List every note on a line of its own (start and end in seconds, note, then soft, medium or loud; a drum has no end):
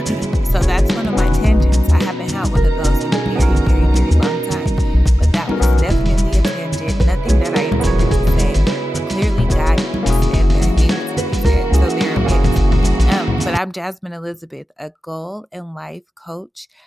0.00 1.41 C#3 medium
0.00 1.41 G#3 medium
0.00 0.57 B3 medium
0.00 0.57 E4 medium
0.00 1.41 E4 medium
0.00 0.58 F#4 medium
0.00 0.59 G#4 medium
0.00 0.86 B4 medium
0.00 0.60 C#5 loud
0.06 low conga medium
0.06 shaker medium
0.22 high conga medium
0.22 shaker soft
0.33 kick loud
0.33 shaker soft
0.49 0.58 E1 medium
0.59 0.73 E1 medium
0.59 1.12 B3 medium
0.59 1.14 E4 medium
0.59 1.14 F#4 medium
0.59 1.14 G#4 medium
0.59 1.15 C#5 medium
0.59 kick loud
0.59 shaker medium
0.77 0.86 G#1 medium
0.77 shaker soft
0.90 snare loud
0.90 shaker soft
1.05 high conga medium
1.13 1.38 E1 medium
1.13 2.79 B3 medium
1.13 2.80 C#4 medium
1.13 2.81 D#4 medium
1.18 2.81 F#4 medium
1.18 2.82 B4 loud
1.18 shaker medium
1.32 low conga medium
1.32 shaker soft
1.44 1.81 B1 medium
1.44 5.85 B2 medium
1.44 5.85 D#4 medium
1.44 2.03 D#4 medium
1.44 5.85 A#5 medium
1.44 kick loud
1.44 shaker soft
1.60 low conga medium
1.72 high conga medium
1.72 shaker medium
1.88 1.97 D#2 medium
1.88 shaker soft
2.01 2.56 B4 loud
2.01 snare loud
2.01 shaker soft
2.28 low conga medium
2.28 shaker medium
2.43 kick medium
2.43 high conga medium
2.43 shaker soft
2.55 2.67 F#1 loud
2.55 3.08 A#4 medium
2.55 kick loud
2.55 shaker soft
2.82 2.95 F#1 medium
2.82 3.34 B3 medium
2.82 3.36 C#4 medium
2.82 3.36 D#4 medium
2.82 3.37 F#4 medium
2.82 3.37 A#4 medium
2.82 shaker medium
3.01 shaker soft
3.12 3.64 G#4 medium
3.12 snare loud
3.12 shaker soft
3.26 high conga medium
3.36 3.60 B1 medium
3.36 5.01 B3 medium
3.36 5.02 C#4 medium
3.36 5.03 D#4 medium
3.36 kick loud
3.40 5.04 F#4 medium
3.40 5.05 A#4 loud
3.40 shaker medium
3.55 low conga medium
3.55 shaker soft
3.67 4.03 B1 medium
3.67 4.25 F#4 medium
3.67 kick loud
3.67 shaker soft
3.82 low conga medium
3.94 high conga medium
3.94 shaker medium
4.11 4.19 D#2 medium
4.11 shaker soft
4.23 5.30 A#4 medium
4.23 snare loud
4.23 shaker soft
4.50 low conga medium
4.50 shaker medium
4.66 kick medium
4.66 high conga medium
4.66 shaker soft
4.78 kick loud
4.78 shaker soft
4.94 5.03 B1 medium
5.06 5.17 B1 medium
5.06 kick loud
5.06 shaker medium
5.21 5.30 D#2 medium
5.21 shaker soft
5.34 snare medium
5.34 shaker soft
5.47 5.58 B3 medium
5.47 5.58 C#4 medium
5.47 5.59 D#4 medium
5.47 5.59 F#4 medium
5.47 5.60 A#4 medium
5.47 high conga medium
5.60 5.82 B1 medium
5.60 5.79 B3 medium
5.60 5.79 C#4 medium
5.60 5.80 D#4 medium
5.60 5.80 F#4 medium
5.60 5.80 A#4 medium
5.60 shaker medium
5.78 low conga medium
5.78 shaker soft
5.89 6.26 E1 medium
5.89 10.30 C#3 medium
5.89 10.30 G#3 medium
5.89 10.30 E4 medium
5.89 6.47 E4 medium
5.89 kick loud
5.89 open hi-hat soft
5.89 shaker soft
6.06 open hi-hat soft
6.06 low conga medium
6.17 high conga medium
6.17 shaker medium
6.33 6.41 G#1 loud
6.33 open hi-hat soft
6.33 shaker soft
6.45 6.99 C#5 loud
6.45 snare medium
6.45 open hi-hat soft
6.45 shaker soft
6.72 low conga medium
6.72 shaker medium
6.88 kick medium
6.88 open hi-hat soft
6.88 high conga medium
6.88 shaker soft
7.00 7.12 B1 loud
7.00 7.54 B4 loud
7.00 kick loud
7.00 open hi-hat soft
7.00 shaker soft
7.26 7.40 B1 medium
7.26 7.79 B3 medium
7.26 7.80 E4 medium
7.26 7.81 F#4 medium
7.26 7.81 G#4 medium
7.26 7.82 C#5 medium
7.26 shaker medium
7.45 shaker soft
7.54 8.12 A#4 medium
7.54 snare medium
7.54 open hi-hat medium
7.54 shaker soft
7.72 high conga medium
7.72 low conga medium
7.80 8.05 E1 medium
7.80 9.46 B3 medium
7.80 9.46 E4 medium
7.80 9.47 F#4 medium
7.80 kick loud
7.84 9.48 G#4 medium
7.84 9.49 C#5 loud
7.84 open hi-hat medium
7.84 shaker medium
7.99 open hi-hat soft
7.99 low conga medium
7.99 shaker soft
8.10 8.48 E1 medium
8.10 8.68 G#4 medium
8.10 kick loud
8.10 open hi-hat medium
8.10 shaker soft
8.27 open hi-hat soft
8.27 low conga medium
8.38 open hi-hat soft
8.38 high conga medium
8.38 shaker medium
8.54 8.64 G#1 loud
8.54 open hi-hat soft
8.54 shaker soft
8.66 9.74 B4 medium
8.66 snare medium
8.66 open hi-hat medium
8.66 shaker soft
8.94 low conga medium
8.94 shaker medium
9.10 open hi-hat soft
9.10 high conga medium
9.10 shaker soft
9.22 kick loud
9.22 open hi-hat soft
9.22 shaker soft
9.38 9.47 E1 medium
9.38 low conga medium
9.48 9.62 E1 medium
9.48 10.02 B3 medium
9.48 10.03 E4 medium
9.48 10.03 F#4 medium
9.48 10.03 G#4 medium
9.48 10.04 C#5 medium
9.48 kick medium
9.48 shaker medium
9.66 9.75 G#1 medium
9.66 shaker soft
9.78 snare medium
9.78 open hi-hat medium
9.78 shaker soft
9.94 high conga medium
10.03 10.27 E1 medium
10.03 11.68 A#3 medium
10.03 11.69 C#4 medium
10.03 11.70 E4 medium
10.03 open hi-hat medium
10.03 shaker medium
10.08 11.71 F#4 medium
10.08 11.72 G#4 medium
10.22 open hi-hat soft
10.22 low conga medium
10.22 shaker soft
10.32 10.70 F#1 medium
10.32 13.57 E3 medium
10.32 13.57 A#3 medium
10.32 10.72 E4 medium
10.32 13.57 F#4 medium
10.32 kick loud
10.32 open hi-hat medium
10.32 shaker soft
10.50 open hi-hat soft
10.50 low conga medium
10.62 high conga medium
10.62 shaker medium
10.72 10.86 D#4 medium
10.76 10.86 A#1 loud
10.76 open hi-hat soft
10.76 shaker soft
10.89 11.17 C#5 loud
10.89 snare loud
10.89 open hi-hat medium
10.89 shaker soft
11.17 11.45 B4 medium
11.17 low conga medium
11.17 shaker medium
11.33 kick medium
11.33 open hi-hat soft
11.33 high conga medium
11.33 shaker soft
11.45 11.56 C#2 loud
11.45 13.57 A#4 medium
11.45 kick loud
11.45 open hi-hat soft
11.45 shaker soft
11.71 11.84 C#2 medium
11.71 12.23 A#3 medium
11.71 12.25 C#4 medium
11.71 12.25 E4 medium
11.71 12.26 F#4 medium
11.71 12.26 G#4 medium
11.71 shaker medium
11.90 shaker soft
12.01 snare loud
12.01 open hi-hat medium
12.01 shaker soft
12.16 high conga medium
12.16 low conga medium
12.25 12.49 F#1 medium
12.25 13.57 A#3 medium
12.25 13.57 C#4 medium
12.25 13.57 E4 medium
12.25 kick medium
12.25 open hi-hat medium
12.29 13.57 F#4 medium
12.29 13.57 G#4 loud
12.29 shaker medium
12.44 open hi-hat soft
12.44 low conga medium
12.44 shaker soft
12.56 12.93 F#1 medium
12.56 kick loud
12.56 open hi-hat medium
12.56 shaker soft
12.71 open hi-hat soft
12.71 low conga medium
12.83 open hi-hat soft
12.83 high conga medium
12.83 shaker medium
12.99 13.08 A#1 loud
12.99 open hi-hat soft
12.99 shaker soft
13.12 snare loud
13.12 open hi-hat medium
13.12 shaker soft
13.28 low conga medium
13.38 open hi-hat soft
13.38 low conga medium
13.38 shaker medium
13.54 high conga medium